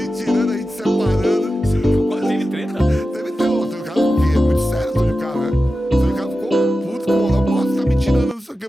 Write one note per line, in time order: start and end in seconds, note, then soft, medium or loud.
0.00 0.23 G3 medium
0.00 0.23 B3 medium
0.00 0.23 D4 medium
0.00 0.23 F4 medium
0.00 0.24 A4 medium
0.27 0.45 G3 medium
0.27 0.45 B3 medium
0.27 0.46 D4 medium
0.27 0.46 F4 medium
0.27 0.46 A4 loud
0.85 1.20 G3 medium
0.85 1.20 B3 medium
0.85 1.20 D4 medium
0.85 1.20 F4 medium
0.85 1.20 A4 loud
1.06 1.17 G1 medium
1.23 1.78 G3 medium
1.23 1.79 B3 medium
1.23 1.79 D4 medium
1.23 1.79 F4 medium
1.23 1.79 A4 medium
1.63 1.76 G1 medium
1.83 1.95 G1 medium
1.83 2.18 G3 medium
1.83 2.18 B3 medium
1.83 2.18 D4 medium
1.83 2.18 F4 medium
1.83 2.18 A4 medium
2.22 2.75 G3 medium
2.22 2.75 B3 medium
2.22 2.76 D4 medium
2.22 2.76 F4 medium
2.22 2.76 G4 medium
2.79 2.93 D2 loud
2.79 3.34 A3 medium
2.79 3.34 C4 medium
2.79 3.34 D4 medium
2.79 3.35 F4 medium
2.79 3.35 C5 medium
3.39 3.57 A3 medium
3.39 3.57 C4 medium
3.39 3.57 D4 medium
3.39 3.57 F4 medium
3.39 3.58 C5 loud
3.96 4.31 A3 medium
3.96 4.31 C4 medium
3.96 4.31 D4 medium
3.96 4.31 F4 medium
3.96 4.32 C5 loud
4.17 4.57 D2 medium
4.34 4.90 A3 medium
4.34 4.90 C4 medium
4.34 4.90 D4 medium
4.34 4.91 F4 medium
4.34 4.91 C5 medium
4.57 4.79 A1 medium
4.95 5.07 A1 loud
4.95 5.29 A3 medium
4.95 5.29 C4 medium
4.95 5.30 D4 medium
4.95 5.30 F4 medium
4.95 5.30 C5 medium
5.34 5.87 A3 medium
5.34 5.87 C4 medium
5.34 5.87 D4 medium
5.34 5.88 F4 medium
5.34 5.88 B4 medium
5.53 5.65 C2 medium
5.90 6.04 C2 loud
5.90 6.46 G3 medium
5.90 6.46 C4 medium
5.90 6.46 D4 medium
5.90 6.47 E4 medium
5.90 6.47 B4 medium
6.50 6.69 G3 medium
6.50 6.69 C4 medium
6.50 6.69 D4 medium
6.50 6.69 E4 medium
6.50 6.69 B4 loud
7.07 7.43 G3 medium
7.07 7.43 C4 medium
7.07 7.43 D4 medium
7.07 7.43 E4 medium
7.07 7.43 B4 loud
7.29 7.40 C2 medium
7.47 8.02 G3 medium
7.47 8.02 C4 medium
7.47 8.02 D4 medium
7.47 8.02 E4 medium
7.47 8.02 B4 medium
7.87 7.99 C2 medium
8.06 8.18 C2 medium
8.06 8.31 G3 medium
8.06 8.31 C4 medium
8.06 8.31 D4 medium
8.06 8.31 E4 medium
8.06 8.31 B4 medium